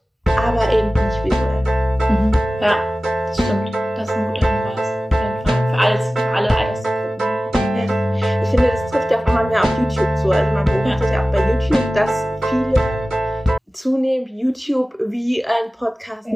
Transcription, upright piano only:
0.26 0.52 A4 medium
0.26 0.53 C5 medium
0.26 0.53 E5 medium
0.26 0.53 A5 medium
0.61 0.87 A4 medium
0.61 0.87 C5 soft
0.61 0.88 E5 soft
0.61 0.88 A5 medium
0.95 1.22 A4 soft
0.95 1.22 C5 soft
0.95 1.22 E5 soft
0.95 1.22 A5 medium
1.30 1.56 A4 medium
1.30 1.57 C5 medium
1.30 1.57 E5 medium
1.30 1.57 A5 medium
1.66 1.91 A4 medium
1.66 1.92 C5 medium
1.66 1.92 E5 medium
1.66 1.92 A5 medium
2.00 2.26 A4 medium
2.00 2.26 C5 medium
2.00 2.26 E5 medium
2.00 2.27 A5 medium
2.33 2.59 A4 medium
2.33 2.60 C5 medium
2.33 2.60 E5 medium
2.33 2.60 A5 medium
2.68 2.95 A4 medium
2.68 2.95 C5 soft
2.68 2.95 E5 medium
2.68 2.95 A5 medium
3.03 3.30 A4 medium
3.03 3.30 C5 soft
3.03 3.30 E5 soft
3.03 3.31 A5 medium
3.38 3.64 A4 medium
3.38 3.65 C5 soft
3.38 3.65 E5 soft
3.38 3.65 A5 medium
3.73 3.99 A4 medium
3.73 3.99 C5 soft
3.73 3.99 E5 medium
3.73 4.00 A5 medium
4.08 4.34 A4 medium
4.08 4.34 C5 soft
4.08 4.34 E5 soft
4.08 4.34 A5 medium
4.42 4.68 A4 medium
4.42 4.69 C5 medium
4.42 4.69 E5 medium
4.42 4.69 A5 medium
4.77 5.03 A4 soft
4.77 5.03 C5 soft
4.77 5.03 E5 soft
4.77 5.03 A5 medium
5.11 5.38 A4 soft
5.11 5.38 C5 soft
5.11 5.38 E5 soft
5.11 5.38 A5 medium
5.47 5.73 A4 medium
5.47 5.73 C5 medium
5.47 5.73 E5 soft
5.47 5.73 A5 medium
5.80 6.06 A4 medium
5.80 6.07 C5 medium
5.80 6.07 E5 medium
5.80 6.07 A5 medium
6.16 6.42 A4 medium
6.16 6.42 C5 medium
6.16 6.42 E5 medium
6.16 6.42 A5 medium
6.50 6.76 A4 medium
6.50 6.77 C5 medium
6.50 6.77 E5 medium
6.50 6.77 A5 medium
6.84 7.11 A4 medium
6.84 7.11 C5 soft
6.84 7.11 E5 medium
6.84 7.12 A5 medium
7.20 7.46 A4 medium
7.20 7.46 C5 medium
7.20 7.46 E5 medium
7.20 7.47 B5 medium
7.54 7.80 A4 medium
7.54 7.80 C5 medium
7.54 7.81 E5 medium
7.54 7.81 G5 medium
7.89 8.15 A4 medium
7.89 8.15 C5 soft
7.89 8.16 E5 soft
7.89 8.16 A5 medium
8.22 8.49 A4 medium
8.22 8.49 C5 soft
8.22 8.49 E5 medium
8.22 8.50 A5 medium
8.57 8.84 A4 medium
8.57 8.84 C5 medium
8.57 8.84 E5 medium
8.57 8.85 A5 medium
8.92 9.19 A4 soft
8.92 9.19 C5 soft
8.92 9.20 E5 soft
8.92 9.19 A5 medium
9.26 9.53 A4 soft
9.26 9.54 C5 soft
9.26 9.54 E5 soft
9.26 9.54 A5 medium
9.61 9.88 A4 medium
9.61 9.89 C5 medium
9.61 9.89 E5 medium
9.61 9.89 A5 medium
9.96 10.23 A4 medium
9.96 10.24 C5 medium
9.96 10.24 E5 medium
9.96 10.24 A5 medium
10.31 10.58 A4 medium
10.31 10.58 C5 medium
10.31 10.59 E5 medium
10.31 10.59 A5 medium
10.66 10.93 A4 medium
10.66 10.93 C5 medium
10.66 10.93 E5 medium
10.66 10.93 A5 medium
11.01 11.28 A4 medium
11.01 11.28 C5 medium
11.01 11.28 E5 medium
11.01 11.28 A5 medium
11.36 11.62 A4 medium
11.36 11.63 C5 medium
11.36 11.63 E5 medium
11.36 11.63 A5 medium
11.71 11.98 A4 medium
11.71 11.98 C5 soft
11.71 11.98 E5 medium
11.71 11.99 A5 medium
12.07 12.33 A4 medium
12.07 12.33 C5 soft
12.07 12.33 E5 soft
12.07 12.33 A5 medium
12.42 12.68 A4 medium
12.42 12.68 C5 medium
12.42 12.68 E5 medium
12.42 12.68 C6 medium
12.76 13.02 A4 medium
12.76 13.03 C5 medium
12.76 13.03 E5 medium
12.76 13.03 A5 medium
13.11 13.37 A4 medium
13.11 13.37 C5 soft
13.11 13.38 E5 medium
13.11 13.38 A5 medium
13.47 13.58 A4 medium
13.47 13.58 C5 soft
13.47 13.58 E5 soft
13.47 13.58 B5 medium

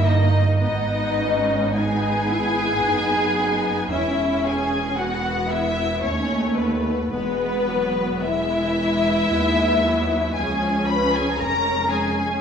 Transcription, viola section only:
0.00 0.62 A#3 medium
0.00 0.57 D#4 medium
0.61 1.73 B3 medium
1.18 1.74 C#4 medium
1.75 3.88 B3 medium
1.75 2.30 D#4 medium
2.31 2.85 E4 medium
2.85 3.37 D#4 medium
3.38 3.90 D#4 medium
3.92 4.98 C#4 medium
4.98 6.04 B3 medium
6.04 7.10 A3 medium
7.11 7.66 G#3 loud
7.11 8.22 B3 medium
7.67 8.24 F#3 medium
8.24 9.32 E3 medium
8.24 8.78 G#3 medium
8.80 9.31 G#3 medium
9.33 9.85 G#3 medium
9.33 10.35 B3 medium
9.86 10.37 F#3 medium
10.39 11.38 F3 medium
10.39 11.39 C#4 medium
11.40 12.40 G#3 medium
11.40 12.40 C#4 medium

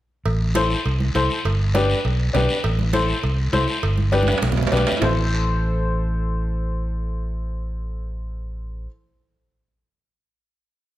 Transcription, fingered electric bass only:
0.25 0.73 A1 medium
0.86 1.09 C2 medium
1.15 1.27 C2 medium
1.45 1.93 G1 loud
2.05 2.28 B1 medium
2.34 2.46 B1 loud
2.64 3.12 A1 loud
3.24 3.47 C2 medium
3.53 3.65 C2 loud
3.83 4.30 G1 medium
4.42 4.66 B1 medium
4.72 4.84 B1 loud
5.02 8.86 A1 loud

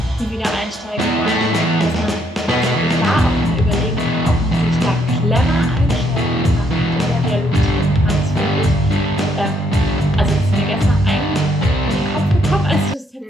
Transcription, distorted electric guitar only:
0.98 1.25 E2 medium
0.98 1.26 E3 loud
1.25 1.52 A2 medium
1.25 1.53 A3 medium
1.52 1.79 E2 medium
1.52 1.80 E3 loud
1.80 2.03 E2 medium
2.48 2.75 B2 medium
2.48 2.76 B3 loud
2.74 3.02 E2 medium
2.74 3.03 E3 loud
3.02 3.16 G2 medium
3.02 3.17 G3 loud
3.17 3.42 E2 medium
3.17 3.41 B2 medium
3.17 3.43 E3 loud
3.42 3.69 E2 medium
3.42 3.68 B2 medium
3.71 3.96 E2 medium
3.71 3.97 B2 medium
3.97 4.24 E2 medium
3.97 4.25 B2 medium
3.97 4.25 E3 loud
4.26 4.50 E2 medium
4.26 4.51 B2 medium
4.51 4.79 E2 medium
4.51 4.79 B2 medium
4.51 4.79 E3 medium
4.81 5.06 E2 medium
4.81 5.06 B2 medium
5.08 5.33 E2 medium
5.08 5.34 B2 medium
5.35 5.60 E2 medium
5.35 5.61 B2 loud
5.35 5.62 E3 medium
5.61 5.87 E2 medium
5.61 5.88 B2 medium
5.89 6.15 E2 medium
5.89 6.15 B2 medium
6.16 6.42 E2 medium
6.16 6.43 B2 medium
6.16 6.43 E3 loud
6.44 6.69 E2 medium
6.44 6.69 B2 medium
6.71 6.97 E2 medium
6.71 6.97 B2 medium
6.71 6.98 E3 loud
6.98 7.23 E2 medium
6.98 7.23 B2 medium
7.24 7.50 E2 medium
7.24 7.50 B2 medium
7.52 7.78 G2 medium
7.52 7.79 D3 medium
7.52 7.80 G3 loud
7.79 8.06 G2 medium
7.79 8.06 D3 medium
8.08 8.34 G2 medium
8.08 8.34 D3 medium
8.35 8.62 G2 medium
8.35 8.62 D3 loud
8.35 8.62 G3 loud
8.63 8.88 G2 medium
8.63 8.88 D3 medium
8.91 9.17 G2 medium
8.91 9.17 D3 medium
8.91 9.17 G3 loud
9.18 9.43 G2 medium
9.18 9.43 D3 medium
9.45 9.70 G2 medium
9.45 9.70 D3 medium
9.72 9.97 G2 medium
9.72 9.98 D3 medium
9.72 9.99 G3 loud
9.98 10.24 G2 medium
9.98 10.24 D3 medium
10.26 10.51 G2 medium
10.26 10.51 D3 medium
10.53 10.80 G2 medium
10.53 10.80 D3 medium
10.53 10.80 G3 loud
10.81 11.06 G2 medium
10.81 11.06 D3 medium
11.07 11.32 G2 medium
11.07 11.33 D3 loud
11.07 11.34 G3 medium
11.33 11.59 G2 medium
11.33 11.60 D3 medium
11.61 11.88 C3 medium
11.61 11.88 G3 loud
11.61 11.89 C4 loud
11.88 12.15 G2 medium
11.88 12.15 D3 loud
11.88 12.15 G3 loud
12.16 12.42 G2 medium
12.16 12.42 D3 medium
12.43 12.69 G2 medium
12.43 12.69 D3 medium
12.72 12.94 G2 medium
12.72 12.94 D3 medium
12.72 12.94 G3 medium

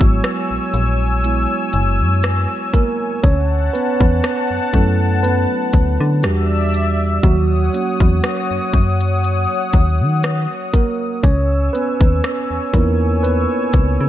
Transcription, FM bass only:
0.01 0.21 G#1 medium
0.51 0.60 A#1 soft
0.74 1.47 A#1 medium
1.74 2.02 F#1 medium
2.01 2.47 F#2 loud
3.24 3.70 D2 medium
4.01 4.21 E2 medium
4.51 4.60 F#2 soft
4.74 5.47 F#2 medium
5.74 5.98 D2 medium
6.00 6.25 D3 loud
6.23 7.19 E2 medium
7.24 7.70 D#2 loud
8.00 8.21 E2 medium
8.51 8.60 F#2 soft
8.74 9.47 F#2 medium
9.74 10.02 D#2 medium
10.01 10.47 D#3 medium
11.24 11.70 C#2 loud
12.01 12.21 D#2 medium
12.51 12.60 E2 soft
12.74 13.47 E2 medium
13.74 13.98 C#2 medium
14.01 14.09 C#3 medium

